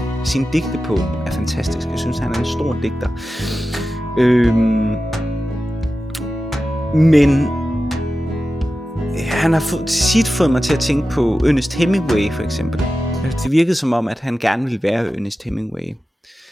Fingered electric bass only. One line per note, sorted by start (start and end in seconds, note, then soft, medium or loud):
0.00 0.93 B1 loud
0.97 1.29 D#2 loud
1.31 1.63 D#2 medium
1.66 2.14 E1 medium
2.17 2.33 G#1 medium
2.35 3.18 E1 medium
3.39 4.40 G#1 medium
4.44 5.10 A1 medium
5.13 6.49 A1 medium
6.52 6.85 C#2 medium
6.87 7.19 F#1 medium
7.22 7.71 E1 loud
7.74 7.90 G#1 medium
7.91 8.75 E1 medium
8.95 9.96 G#1 medium
10.01 10.67 B1 medium
10.70 12.06 B1 loud
12.10 12.42 D#2 medium
12.45 12.77 D#2 medium
12.79 13.27 E1 loud
13.31 13.47 G#1 medium